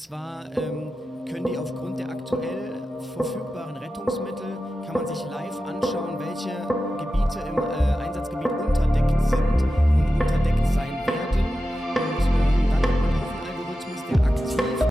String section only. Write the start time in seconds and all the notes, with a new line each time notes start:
0.13 C3 C4 A#4 D#5
3.64 G3 D4 A#4 F5
7.13 D3 C5
10.64 F3 C4 A4
14.15 C3 C4 D#4 A#4